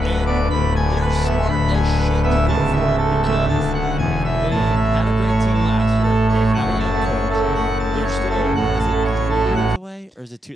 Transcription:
0.00 0.48 D1 medium
0.00 0.48 D2 medium
0.00 0.23 B4 medium
0.27 0.37 B3 medium
0.27 0.47 D5 medium
0.50 1.48 D1 medium
0.50 1.48 D2 medium
0.50 0.73 B5 medium
0.76 0.98 G#5 medium
1.01 1.23 B4 medium
1.24 1.36 B3 medium
1.24 1.47 E5 medium
1.50 2.46 D1 medium
1.50 2.46 D2 medium
1.50 1.72 B5 medium
1.74 1.96 G#5 medium
1.98 2.21 B4 medium
2.23 2.35 B3 medium
2.23 2.45 E5 medium
2.48 3.46 C#1 medium
2.48 3.46 C#2 medium
2.48 2.71 A5 loud
2.73 2.96 E5 medium
2.98 3.21 A4 medium
3.23 3.35 A3 medium
3.23 3.45 E5 medium
3.49 3.98 D1 medium
3.49 3.98 D2 medium
3.49 3.72 A5 medium
3.74 3.96 F#5 medium
3.99 4.49 E1 medium
3.99 4.49 E2 medium
3.99 4.22 G#5 medium
4.25 4.47 E5 medium
4.51 6.52 A1 medium
4.51 6.52 A2 medium
4.51 4.74 A5 medium
4.76 4.99 E5 medium
5.03 5.26 A4 medium
5.28 5.40 A3 soft
5.28 5.51 C#5 soft
5.54 5.65 E3 medium
5.54 5.77 A5 medium
5.79 6.02 E5 medium
6.03 6.27 A4 medium
6.29 6.41 A3 soft
6.29 6.51 C#5 medium
6.55 8.51 F#1 medium
6.55 8.51 F#2 medium
6.55 6.78 F#5 medium
6.80 7.03 A5 medium
6.93 7.04 A3 medium
7.05 7.28 C#5 medium
7.30 7.42 A3 medium
7.30 7.53 A4 medium
7.42 7.54 C#3 medium
7.55 7.66 A3 soft
7.55 7.78 F#5 medium
7.80 8.02 A5 medium
7.92 8.04 A3 medium
8.04 8.27 C#5 medium
8.30 8.42 A3 medium
8.30 8.52 A4 medium
8.43 8.54 C#3 medium
8.55 9.53 A1 medium
8.55 9.53 A2 medium
8.55 8.78 F#5 medium
8.80 9.02 A5 medium
8.92 9.04 A3 medium
9.05 9.27 C#5 medium
9.30 9.42 A3 medium
9.30 9.52 A4 medium
9.44 9.54 F#3 medium
9.55 9.76 A1 medium
9.55 9.76 A2 medium
9.55 9.76 F#5 medium

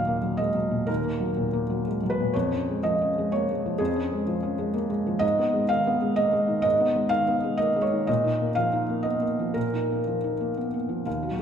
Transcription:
0.00 0.85 D#2 medium
0.00 0.17 A#2 soft
0.00 0.23 F#3 soft
0.00 0.07 A#3 soft
0.00 0.37 D#5 medium
0.00 0.39 F5 medium
0.07 0.33 A#3 soft
0.23 0.49 F#3 soft
0.37 0.56 G#3 soft
0.37 0.87 D#5 medium
0.55 0.81 F#3 soft
0.71 0.98 A#2 soft
0.87 2.30 D#2 medium
0.87 1.85 A#4 medium
1.04 1.30 A#3 soft
1.20 1.47 F#3 soft
1.37 1.63 A#2 soft
1.53 1.79 A#3 soft
1.70 1.96 F#3 soft
1.87 2.03 G#3 soft
2.03 2.28 F#3 soft
2.10 2.34 B4 medium
2.20 2.35 A#2 soft
2.34 3.76 F2 medium
2.34 2.83 C#5 medium
2.53 2.78 C#4 soft
2.69 2.94 G#3 soft
2.83 3.10 F3 soft
2.83 3.32 D#5 medium
3.01 3.26 C#4 soft
3.18 3.43 G#3 soft
3.32 3.49 A#3 soft
3.32 3.80 C#5 medium
3.51 3.75 G#3 soft
3.66 3.90 F3 soft
3.78 5.19 F2 medium
3.78 4.74 G#4 medium
3.96 4.21 C#4 soft
4.12 4.37 G#3 soft
4.27 4.53 F3 soft
4.43 4.68 C#4 soft
4.59 4.84 G#3 soft
4.74 4.90 A#3 soft
4.90 5.16 G#3 medium
5.07 5.22 F3 soft
5.19 6.60 G#2 medium
5.19 5.68 D#5 medium
5.39 5.64 B3 medium
5.54 5.79 G#3 soft
5.69 5.96 D#3 medium
5.69 6.17 F5 medium
5.87 6.12 B3 medium
6.02 6.27 G#3 soft
6.16 6.33 A#3 soft
6.16 6.61 D#5 medium
6.33 6.58 G#3 medium
6.48 6.74 D#3 medium
6.62 8.03 G#2 medium
6.62 7.11 D#5 medium
6.80 7.06 B3 medium
6.96 7.21 G#3 medium
7.09 7.37 D#3 medium
7.09 7.58 F5 loud
7.28 7.53 B3 medium
7.44 7.69 G#3 soft
7.57 7.76 A#3 soft
7.57 7.83 D#5 medium
7.76 8.02 G#3 medium
7.82 8.07 C#5 medium
7.92 8.08 D#3 medium
8.07 9.52 A#2 medium
8.07 8.56 D#5 medium
8.24 8.50 D#4 soft
8.41 8.66 A#3 soft
8.55 8.82 F3 soft
8.55 9.04 F5 medium
8.73 8.99 D#4 soft
8.89 9.15 A#3 soft
9.03 9.22 B3 soft
9.03 9.54 D#5 medium
9.22 9.49 A#3 soft
9.39 9.66 F3 soft
9.54 11.02 A#2 medium
9.54 10.55 A#4 medium
9.73 10.00 D#4 soft
9.92 10.17 A#3 soft
10.07 10.33 F3 soft
10.24 10.50 D#4 soft
10.41 10.67 A#3 soft
10.57 10.73 B3 soft
10.74 11.00 A#3 soft
10.89 11.06 F3 soft
11.06 11.42 D#2 soft
11.06 11.32 F5 soft
11.23 11.42 F#4 soft
11.31 11.42 F#3 soft

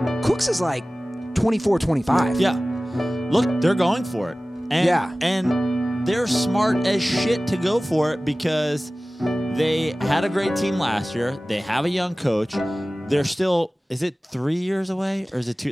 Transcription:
0.00 1.16 B2 medium
0.00 1.17 B3 medium
0.00 0.29 C#5 medium
0.00 0.28 A5 medium
0.05 1.19 A4 medium
0.05 1.20 D5 loud
2.09 2.69 B2 medium
2.09 2.71 B3 medium
2.13 2.72 A4 medium
2.13 2.73 C#5 medium
2.93 3.26 B2 medium
2.93 3.27 B3 medium
2.97 3.28 A4 medium
2.97 3.29 D5 medium
3.36 4.51 B2 medium
3.36 4.52 B3 medium
3.40 4.53 A4 medium
3.40 3.48 C#5 medium
3.49 4.57 D5 medium
5.44 6.04 B2 medium
5.44 6.05 B3 medium
5.48 6.06 A4 medium
5.48 6.07 D5 loud
6.28 6.60 B2 medium
6.28 6.61 B3 medium
6.33 6.62 A4 medium
6.33 6.63 D5 medium
6.68 7.01 B2 medium
6.68 7.02 F#3 medium
6.72 7.03 A4 medium
6.72 7.04 D5 medium
7.10 8.25 B2 medium
7.10 8.27 F#3 medium
7.15 8.28 A4 medium
7.15 8.29 D5 loud
9.20 9.79 B2 medium
9.20 9.80 F#3 medium
9.24 9.81 A4 medium
9.24 9.82 D5 medium
10.01 10.34 G3 medium
10.01 10.35 D4 medium
10.05 10.36 B4 medium
10.05 10.37 E5 loud
10.43 11.58 G3 medium
10.43 11.59 D4 medium
10.47 11.60 B4 medium
10.47 11.62 C#5 medium
12.53 13.12 G3 medium
12.53 13.13 D4 medium
12.57 13.14 B4 medium
12.57 13.15 E5 medium

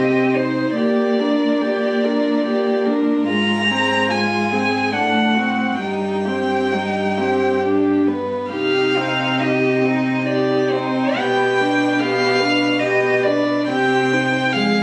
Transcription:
0.00 0.74 C3 soft
0.00 0.36 C4 soft
0.00 0.37 G4 soft
0.00 0.37 D#5 soft
0.35 0.76 D#4 soft
0.35 0.75 C5 soft
0.35 0.76 C5 soft
0.76 3.25 A#2 soft
0.76 1.21 A#3 soft
0.76 1.21 G4 soft
0.76 2.83 D5 soft
1.19 1.63 D4 soft
1.19 1.63 A#4 soft
1.61 2.06 A#3 soft
1.61 2.06 G4 soft
2.04 2.45 D4 soft
2.04 2.44 A#4 soft
2.45 2.88 A#3 soft
2.45 2.87 G4 soft
2.85 3.28 D4 soft
2.85 3.26 A#4 soft
3.27 4.96 G#2 soft
3.27 3.72 G#3 soft
3.27 3.67 F4 soft
3.27 4.12 A#5 medium
3.66 4.10 G#4 soft
3.70 4.12 C4 soft
4.08 4.54 G#3 soft
4.08 4.52 F4 soft
4.08 4.95 G#5 medium
4.50 4.94 C4 soft
4.50 4.94 G#4 soft
4.93 5.80 A2 soft
4.93 5.39 A3 soft
4.93 5.36 D4 soft
4.93 5.80 F#5 soft
5.34 5.81 C4 soft
5.34 5.79 F#4 soft
5.80 8.27 G2 soft
5.80 6.29 G3 soft
5.80 6.26 D#4 soft
5.80 7.59 G5 soft
6.25 6.76 C4 soft
6.25 6.74 G4 soft
6.73 7.20 G3 soft
6.73 7.19 D#4 soft
7.17 7.63 C4 soft
7.17 7.60 G4 soft
7.61 8.10 D4 soft
7.61 8.09 G4 soft
8.07 8.52 B3 soft
8.07 8.51 B4 soft
8.51 11.12 C3 soft
8.51 8.98 D#4 soft
8.51 8.99 G4 soft
8.51 9.41 F5 soft
8.96 9.41 C4 soft
8.96 9.44 D#4 soft
9.40 9.84 D#4 soft
9.40 9.87 G4 soft
9.40 10.27 D#5 soft
9.82 10.24 C4 soft
9.82 10.27 D#4 soft
10.25 10.73 D#4 soft
10.25 10.75 G4 soft
10.25 10.72 D5 soft
10.71 11.17 C4 soft
10.71 11.16 D#4 soft
10.71 11.18 C5 soft
11.17 13.70 B2 soft
11.17 11.62 B3 soft
11.17 11.62 G4 soft
11.17 12.01 G5 medium
11.60 12.02 D4 soft
11.60 12.01 B4 soft
12.00 12.43 B3 soft
12.00 12.41 G4 soft
12.00 12.81 F5 medium
12.40 12.82 D4 soft
12.40 12.80 B4 soft
12.79 13.27 B3 soft
12.79 13.28 G4 soft
12.79 13.24 D#5 medium
13.23 13.69 D4 soft
13.23 13.69 B4 soft
13.23 13.67 D5 medium
13.68 14.55 C3 medium
13.68 14.14 C4 soft
13.68 14.14 G4 soft
13.68 14.54 G5 medium
14.12 14.54 D#4 soft
14.12 14.53 C5 soft
14.53 14.82 F2 soft
14.53 14.82 G#3 soft
14.53 14.82 G#4 soft
14.53 14.82 F5 medium

